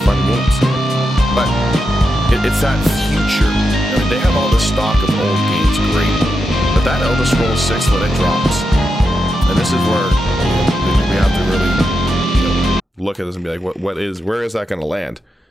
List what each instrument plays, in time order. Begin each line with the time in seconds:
Already playing: distorted electric guitar G2 C3 G3
0.06 fingered electric bass C2, distorted electric guitar C2, lead electric guitar D5, kick, closed hi-hat
0.33 distorted electric guitar G2, lead electric guitar D#5, closed hi-hat
0.48 kick
0.61 distorted electric guitar G2, fingered electric bass C3, lead electric guitar D5, snare, closed hi-hat
0.76 fingered electric bass C3
0.90 distorted electric guitar C3, closed hi-hat
1.18 distorted electric guitar G3, lead electric guitar C5, kick, closed hi-hat
1.31 fingered electric bass C2
1.46 fingered electric bass A#1, distorted electric guitar C3, lead electric guitar A#4, closed hi-hat
1.73 distorted electric guitar G2, lead electric guitar D#5, snare, closed hi-hat
1.87 fingered electric bass G1, snare
2.01 distorted electric guitar C3, kick, closed hi-hat
2.05 lead electric guitar D5
2.15 fingered electric bass A1
2.29 fingered electric bass G#1, distorted electric guitar G#2, kick, closed hi-hat
2.35 lead electric guitar F5
2.57 distorted electric guitar D#3, lead electric guitar G5, closed hi-hat
2.85 fingered electric bass G#1, distorted electric guitar G#3, snare, closed hi-hat
2.90 lead electric guitar G5
2.99 fingered electric bass G#1
3.13 distorted electric guitar C4, closed hi-hat
3.18 lead electric guitar F5
3.41 distorted electric guitar D#4, kick, closed hi-hat
3.46 lead electric guitar G#5
3.54 fingered electric bass G#1
3.70 distorted electric guitar C4, lead electric guitar A#5, closed hi-hat
3.96 fingered electric bass G#1, distorted electric guitar G#3, snare, closed hi-hat
4.02 lead electric guitar D#5
4.24 fingered electric bass F2, distorted electric guitar C4, kick, closed hi-hat
4.29 lead electric guitar C5
4.52 fingered electric bass G#1, distorted electric guitar G#2, kick, closed hi-hat
4.58 lead electric guitar D#5
4.80 distorted electric guitar D#3, closed hi-hat
4.87 lead electric guitar D5
4.94 kick
5.08 fingered electric bass G#2, distorted electric guitar G#3, snare, closed hi-hat
5.15 lead electric guitar C5
5.22 fingered electric bass G#2
5.36 distorted electric guitar C4, closed hi-hat
5.64 distorted electric guitar D#4, kick, closed hi-hat
5.69 lead electric guitar D#5
5.78 fingered electric bass G#1
5.92 fingered electric bass G#1, distorted electric guitar C4, closed hi-hat
6.20 fingered electric bass G1, distorted electric guitar G#3, snare, closed hi-hat
6.25 lead electric guitar D5
6.48 fingered electric bass F1, distorted electric guitar C4, lead electric guitar C5, snare
6.62 floor tom
6.76 fingered electric bass F1, distorted electric guitar F2, kick, closed hi-hat
6.80 lead electric guitar D#5
7.04 distorted electric guitar C3, lead electric guitar F5, closed hi-hat
7.32 fingered electric bass F1, distorted electric guitar F3, snare, closed hi-hat
7.36 lead electric guitar D#5
7.45 fingered electric bass F1
7.60 distorted electric guitar G#3, closed hi-hat
7.87 distorted electric guitar C4, kick, closed hi-hat
7.93 lead electric guitar D5
8.02 fingered electric bass F1
8.16 distorted electric guitar G#3, closed hi-hat
8.21 lead electric guitar C5
8.43 fingered electric bass F1, distorted electric guitar F3, snare, closed hi-hat
8.48 lead electric guitar A#4
8.72 fingered electric bass D2, distorted electric guitar G#3, kick, snare, closed hi-hat
8.78 lead electric guitar G#4
8.99 fingered electric bass F1, distorted electric guitar F2, kick, closed hi-hat
9.06 lead electric guitar C5
9.28 distorted electric guitar C3, closed hi-hat
9.33 lead electric guitar D5
9.42 kick
9.55 fingered electric bass F2, distorted electric guitar F3, snare, closed hi-hat
9.62 lead electric guitar C5
9.68 fingered electric bass F2
9.85 distorted electric guitar G#3, closed hi-hat
10.11 distorted electric guitar C4, kick, closed hi-hat
10.17 lead electric guitar A#4
10.25 fingered electric bass F1
10.38 fingered electric bass D1, distorted electric guitar G#3, closed hi-hat
10.45 lead electric guitar G#4
10.67 distorted electric guitar F3, lead electric guitar C5, snare, closed hi-hat
10.81 fingered electric bass C2
10.95 distorted electric guitar G#3, lead electric guitar G#5, kick, closed hi-hat
11.07 fingered electric bass A#1, snare
11.22 fingered electric bass F1, distorted electric guitar F2, lead electric guitar G5, kick, closed hi-hat
11.50 distorted electric guitar C3, closed hi-hat
11.54 lead electric guitar F5
11.77 fingered electric bass F1, distorted electric guitar F3, lead electric guitar C5, snare, closed hi-hat
11.91 fingered electric bass F1
12.07 distorted electric guitar G#3, lead electric guitar D5, closed hi-hat
12.35 distorted electric guitar C4, lead electric guitar D5, kick, closed hi-hat
12.48 fingered electric bass F1
12.63 distorted electric guitar G#3, lead electric guitar C5, closed hi-hat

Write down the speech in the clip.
fun games but it, it's that future. I mean, they have all this stock of old games, great, but that Elder Scrolls Six when it drops, and this is where you know we have to really, you know, look at this and be like, what what is where is that going to land?